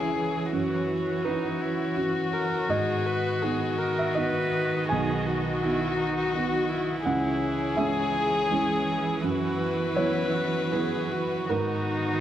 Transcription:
Already playing: felt piano C#2 C#4 E4 G#4 D#5 E5, cello E3, string section E3 G#4 C#5, viola E4, violin G#4
0.17 viola G#4
0.51 felt piano F#2, violin F#4, viola F#4, string section F#4
1.25 felt piano C#4 E4 F#4 B4, viola D#4
1.61 viola E4
1.97 felt piano C#4 E4 F#4, viola F#4
2.33 viola A#4
2.69 felt piano G#2 D#5, cello D#3, string section B3 D#5, viola G#4
3.06 viola B4
3.42 felt piano B3 D#4 F#4, viola G#4
3.78 viola A#4
3.99 felt piano E5
4.14 felt piano B3 D#4 F#4 D#5, viola B4
4.88 string section F#4, violin F#4, viola G#4, felt piano G#5
4.92 felt piano B1
5.26 viola F#4
5.62 felt piano B3 D#4 F#4, viola E4
5.98 viola D#4
6.33 felt piano B3 D#4 F#4, viola F#4
6.69 viola E4
7.04 felt piano C#2 F#5, cello E3, string section E4 G#4 C#5, violin G#4
7.76 felt piano G#3 C#4 E4 E5, viola G#4
8.51 felt piano G#3 C#4 E4
9.24 felt piano F#2, string section B3 F#4, viola F#4, violin B4
9.97 felt piano F#3 B3 E4 C#5, viola E4
10.34 viola F#4
10.72 felt piano F#3 B3 E4 B4, viola G#4
11.11 viola F#4
11.50 felt piano G#2 A#4, cello D#3, viola D#4, string section D#4, violin F#4

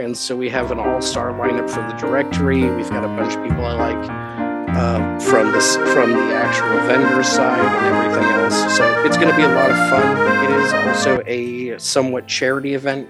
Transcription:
0.55 grand piano C2
0.83 grand piano C4 D#4 G4
1.14 grand piano G1
1.43 grand piano C4 D#4 G4
1.73 grand piano A#2
2.02 grand piano C4 D4 A#4
2.31 grand piano F2
2.61 grand piano C4 D4 A#4
2.91 grand piano G#2
3.20 grand piano C4 D#4 G#4
3.50 grand piano D#2
3.79 grand piano C4 D#4 G#4
4.09 grand piano A#2
4.38 grand piano A#3 D4 F4
4.67 grand piano F2
4.97 grand piano A#3 D4 F4
5.25 grand piano C3, accordion G4
5.41 accordion A#4
5.53 grand piano C4 D#4 G4, accordion C5
5.76 accordion A#4
5.84 grand piano C4 D#4 G4, accordion C5
6.01 accordion D#5
6.14 grand piano C4 D#4 G4, accordion C5
6.29 accordion D5
6.43 grand piano A#2, accordion C5
6.59 accordion A#4
6.72 grand piano A#3 C4 D4
6.89 accordion A#4
7.02 grand piano A#3 C4 D4, accordion C5
7.18 accordion C5
7.31 grand piano A#3 C4 D4, accordion A#4
7.48 accordion F4
7.60 grand piano G#2, accordion G#4
7.75 accordion G4
7.90 grand piano G#3 C4 D#4, accordion G#4
8.12 accordion A#4
8.20 grand piano G#3 C4 D#4, accordion C5
8.35 accordion A#4
8.50 grand piano G#3 C4 D#4, accordion G#4
8.66 accordion C5
8.80 grand piano A#2, accordion D5
8.95 accordion A#4
9.09 grand piano F3 A#3 D4, accordion D5
9.25 accordion C5
9.38 grand piano F3 A#3 D4, accordion A#4
9.55 accordion D5
9.67 grand piano F3 A#3 D4, accordion F5
9.96 grand piano G#2, accordion G#4
10.14 accordion A#4
10.25 grand piano G#3 A#3 C4, accordion C5
10.49 accordion A#4
10.55 grand piano G#3 A#3 C4, accordion C5
10.71 accordion D#5
10.84 grand piano G#3 A#3 C4, accordion C5
11.01 accordion D5

